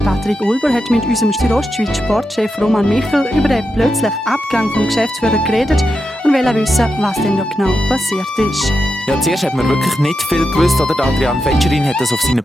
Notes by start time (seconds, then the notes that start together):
Already playing: G1 G2 D3 A3 B3 G4 G5
0.42 B5
0.66 D2 D3 A3 B3 G4
0.90 G1 G2 D3 A3 B3 G4 A5
1.39 D2 D3 A3 B3 G4 G5
1.62 F#5
1.86 G1 G2 E3 G3 B3 E4 F#4 E5
2.11 D5
2.35 E5
2.59 G1 G2 E3 G3 B3 E4 F#4 D5
2.83 G1 G2 E3 G3 B3 E4 F#4 E5
3.07 F#5
3.31 G1 G2 E3 G3 B3 E4 F#4 G5
3.61 F#1
3.67 G1
3.73 G#1
3.79 A1 A2 E3 A3 C#4 E4 A4 A5
4.27 C#6
4.50 E1 E2 E3 A3 C#4 E4 A4
4.74 A1 A2 E3 A3 C#4 E4 A4 B5
5.22 E1 E2 E3 A3 C#4 E4 A4 A5
5.47 G5
5.53 B1
5.59 C2
5.64 C#2
5.70 D2 D3 G3 B3 D4 G4 F#5
5.95 E5
6.19 F#5
6.43 D2 D3 G3 B3 D4 G4 E5
6.67 D2 D3 F#3 A3 D4 F#4 F#5
6.92 G5
7.15 A1 A2 D3 F#3 A3 D4 F#4 A5
7.64 G1 G2 D3 G3 B3 D4 G4 B5
8.12 D6
8.38 D2 D3 G3 B3 D4 G4
8.61 G1 G2 D3 G3 B3 D4 G4 B5
9.10 D2 D3 G3 B3 D4 G4 A5
9.33 G5
9.58 C2 C3 E3 G3 C4 E4 G4 C6
10.06 D6
10.31 G1 G2 E3 G3 C4 E4 G4
10.54 C2 C3 E3 G3 C4 E4 G4 C6
11.02 G1 G2 E3 G3 C4 E4 G4 B5
11.26 A5
11.33 B1
11.39 C2
11.45 C#2
11.50 D2 D3 G3 B3 D4 G4 G5
11.99 B5
12.22 D2 D3 G3 B3 D4 G4